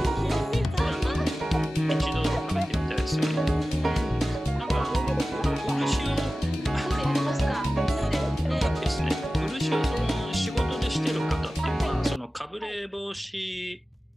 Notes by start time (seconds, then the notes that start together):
Already playing: C#3 G#3 B3 C#4 E4 F#4 B4
0.04 A#4 A#5, muted fretless electric bass stroke, kick, snare, hi-hat pedal, ride
0.17 G#1
0.29 G#3 C#4 F#4 G#4 B4 D#5 E5 G#5, snare, hi-hat pedal
0.42 muted fretless electric bass stroke
0.53 B1 F#4 B4, hi-hat pedal, mid tom
0.65 floor tom
0.77 D#2 D#3 G#3 C#4 D#4 F#4 A#4, kick, hi-hat pedal, ride, splash
0.91 snare
1.02 muted fretless electric bass stroke, kick, hi-hat pedal, ride
1.15 D#2, ride
1.26 snare, hi-hat pedal, ride
1.40 G#3 C#4 F#4 A#4, muted fretless electric bass stroke
1.51 D#3 G#3 C#4 F#4 A#4, kick, snare, hi-hat pedal, ride
1.63 F#4 C#5, ride
1.75 D#3 F#4 A#4, hi-hat pedal, ride
1.88 G#3 C#4 F#4 C#5, snare
2.00 C#5 F#5 A#5 C#6, kick, hi-hat pedal, ride
2.12 A#1, ride
2.24 G#3 C#4 F#4 A#4 C#5 F#5 A#5 C#6, snare, hi-hat pedal, ride
2.49 F#2 F#4 A#4, hi-hat pedal, ride
2.61 ride
2.74 D#2 G#3 C#4 F#4 G#4, kick, hi-hat pedal, ride
2.98 muted fretless electric bass stroke, kick, snare, hi-hat pedal, ride
3.10 D#3, ride
3.22 snare, hi-hat pedal, ride
3.36 G#3 C#4 F#4 C#5
3.47 D#2 G#3 C#4 F#4 G#4, kick, hi-hat pedal, ride
3.60 F#4 C#5, snare
3.71 D#2 F#4 A#4, hi-hat pedal, ride
3.84 G#3 C#4 F#4 A#4
3.96 kick, snare, hi-hat pedal, ride
4.11 A#1
4.21 G#3 C#4 F#4 G#4, snare, hi-hat pedal, ride
4.35 C#5
4.45 C#2 F#4 A#4 F5, hi-hat pedal, ride
4.61 A#5
4.70 C#2 C#3 G#3 B3 C#4 D#4 E4 F#4 B4 B5, kick, hi-hat pedal, ride
4.80 C#6, snare
4.88 B5
4.95 A#5, muted fretless electric bass stroke, kick, hi-hat pedal, ride
5.07 C#2 G#5, ride
5.20 F#5, snare, hi-hat pedal, ride
5.31 G#3 C#4 F#4 B4, muted fretless electric bass stroke
5.44 C#3 G#3 C#4 F#4 A#4 D#5, kick, hi-hat pedal, ride
5.56 F#4 A#4 G#5, snare, ride
5.68 C#3 F#4 B4 F#5, hi-hat pedal, ride
5.80 G#3 C#4 F#4 B4 A#5
5.93 G#5, kick, snare, hi-hat pedal, ride
6.05 G#1 F#5, ride
6.16 G#3 C#4 F#4 C#5 E5, snare, hi-hat pedal, ride
6.41 E2 F#4 B4, hi-hat pedal, ride
6.54 ride
6.65 C#2 G#3 C#4 F#4 G#4, kick, hi-hat pedal, ride
6.79 snare
6.91 D#6, muted fretless electric bass stroke, kick, snare, hi-hat pedal, ride
7.03 C#3 C6, ride
7.15 C#6, snare, hi-hat pedal, ride
7.27 G#3 C#4 F#4 C#5 E5
7.39 C#2 G#3 C#4 F#4 C#5 G#5, kick, snare, hi-hat pedal, ride
7.52 F#4 A#4 B5, snare
7.64 C#2 F#4 B4 A#5, hi-hat pedal, ride
7.76 G#3 C#4 F#4 C#5 F#5
7.88 E5, kick, hi-hat pedal, ride
8.02 G#1 D#5
8.12 C#2 G#3 C#4 F#4 B4 E5, snare, hi-hat pedal, ride
8.28 G#4
8.37 D#2 F#4 B4, hi-hat pedal, ride
8.51 D#5
8.61 D#2 D#3 G#3 C#4 F#4 A#4 C#5 F5, kick, hi-hat pedal, ride
8.74 D#5, snare
8.86 F5, muted fretless electric bass stroke, kick, snare, hi-hat pedal, ride
8.98 D#2 G#5, ride
9.10 F#5, snare, hi-hat pedal, ride
9.23 G#3 C#4 F#4 C#5, muted fretless electric bass stroke
9.34 D#3 G#3 C#4 F#4 A#4, kick, snare, hi-hat pedal, ride
9.47 F#4 A#4, snare, ride
9.59 D#3 F#4 A#4, hi-hat pedal, ride
9.71 G#3 C#4 F#4 A#4
9.84 kick, snare, hi-hat pedal, ride
9.97 A#1, ride
10.08 G#3 C#4 F#4 A#4 A#5, snare, hi-hat pedal, ride
10.32 F#2 F#4 A#4 F5, hi-hat pedal, ride
10.46 ride
10.57 D#2 G#3 C#4 F#4 A#4, kick, hi-hat pedal, ride
10.71 snare
10.82 muted fretless electric bass stroke, kick, snare, hi-hat pedal, ride
10.95 D#3, ride
11.07 snare, hi-hat pedal, ride
11.19 G#3 C#4 F#4 A#4
11.30 D#2 G#3 C#4 F#4 A#4, kick, snare, hi-hat pedal, ride
11.44 F#4 A#4, snare
11.55 D#2 F#4 C#5, hi-hat pedal, ride
11.59 A#5
11.66 G#3 C#4 F#4 G#4
11.80 F5, kick, snare, hi-hat pedal, ride
11.93 A#1
12.03 G#3 C#4 F#4 C#5, snare, hi-hat pedal, ride